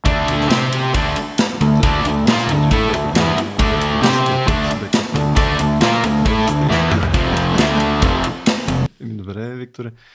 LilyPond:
<<
  \new Staff \with { instrumentName = "Distorted electric guitar" } { \time 4/4 \key d \minor \tempo 4 = 136 <d a d'>4 <c' g' c''>4 <d a d'>8 r4 <d a>8 | <d a d'>8 <d a>8 <bes f' bes'>8 <d a>8 <a e' a'>8 <d a>8 <e b e'>8 r8 | <d a d'>4 <c' g' c''>4 <d a d'>8 r4 <d a>8 | <d a d'>8 <d a>8 <bes f' bes'>8 <d a>8 <a e' a'>8 <d a>8 <e b e'>8 r8 |
<f, c f>4 <d a d'>4 <f, c f>8 r4 <f, c>8 | }
  \new Staff \with { instrumentName = "Fingered electric bass" } { \clef bass \time 4/4 \key d \minor d,4 c4 d,8 r4 d,8 | d,8 d,8 bes,8 d,8 a,8 d,8 e,8 r8 | d,4 c4 d,8 r4 d,8 | d,8 d,8 bes,8 d,8 a,8 d,8 e,8 r8 |
f,,4 d,4 f,,8 r4 f,,8 | }
  \new DrumStaff \with { instrumentName = "Drums" } \drummode { \time 4/4 <bd cymr>8 cymr16 sn16 <cymr sn>8 cymr8 <bd cymr>8 cymr8 <cymr sn>8 cymr8 | <bd cymr>8 cymr8 <cymr sn>16 sn16 cymr8 <bd cymr>8 cymr8 <cymr sn>8 cymr8 | <bd cymr>8 cymr8 <cymr sn>8 cymr8 <bd cymr>8 cymr8 <cymr sn>8 cymr8 | <bd cymr>8 cymr8 <cymr sn>8 cymr8 <bd cymr>8 cymr8 sn8 toml16 tomfh16 |
<bd cymr>8 cymr8 <cymr sn>8 cymr8 <bd cymr>8 cymr8 <cymr sn>8 cymr8 | }
>>